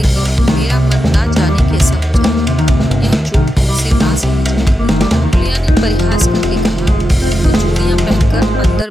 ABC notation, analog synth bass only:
X:1
M:4/4
L:1/16
Q:"Swing 16ths" 1/4=136
K:Fm
V:1 name="Analog synth bass" clef=bass
C,,8 z E,,6- E,,- | E,,8- E,, z G,,,2 E,, z C,, z | C,,4- C,, z C,,4 G,,,3 z E,, z | F,,,6- F,,, z B,,, z F,,,6- |
F,,,8 z A,,,6- A,,, |]